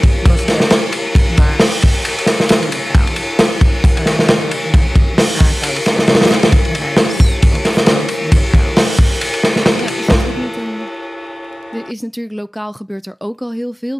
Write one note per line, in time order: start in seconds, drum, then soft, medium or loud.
0.03 kick loud
0.03 ride medium
0.25 kick loud
0.25 ride medium
0.39 ride soft
0.48 snare soft
0.48 ride medium
0.60 snare medium
0.71 snare loud
0.71 ride medium
0.93 ride medium
1.15 kick loud
1.15 ride loud
1.37 kick loud
1.37 ride medium
1.60 snare loud
1.60 open hi-hat medium
1.82 kick medium
1.82 ride medium
2.05 ride medium
2.18 ride soft
2.26 snare soft
2.26 ride medium
2.40 snare soft
2.49 snare loud
2.49 ride medium
2.63 ride soft
2.72 ride medium
2.95 kick loud
2.95 ride medium
3.07 ride soft
3.16 ride medium
3.39 snare loud
3.39 ride loud
3.61 kick loud
3.61 ride medium
3.84 kick loud
3.84 ride medium
3.97 ride soft
4.06 snare soft
4.06 ride medium
4.19 snare soft
4.29 snare loud
4.29 ride medium
4.51 ride medium
4.74 kick loud
4.74 ride medium
4.96 kick loud
4.96 ride medium
5.18 snare loud
5.18 open hi-hat medium
5.40 kick loud
5.40 ride medium
5.63 ride medium
5.76 ride soft
5.86 snare soft
5.86 ride medium
5.99 snare soft
6.08 snare medium
6.08 ride medium
6.15 snare medium
6.15 ride medium
6.21 snare loud
6.21 ride medium
6.25 snare loud
6.25 ride medium
6.31 snare loud
6.31 ride medium
6.43 snare loud
6.43 ride medium
6.52 kick loud
6.52 ride medium
6.65 ride soft
6.75 ride medium
6.97 snare loud
6.97 ride medium
7.20 kick loud
7.20 ride medium
7.42 kick loud
7.42 ride medium
7.55 ride soft
7.65 snare soft
7.65 ride medium
7.77 snare soft
7.86 snare loud
7.86 ride medium
8.09 ride medium
8.32 kick loud
8.32 ride loud
8.54 kick medium
8.54 ride medium
8.77 snare loud
8.77 open hi-hat medium
8.98 kick loud
8.98 ride medium
9.21 ride medium
9.34 ride soft
9.43 snare soft
9.43 ride medium
9.56 snare soft
9.66 snare loud
9.66 ride medium
9.79 ride soft
9.88 ride medium
10.11 kick loud
10.11 snare loud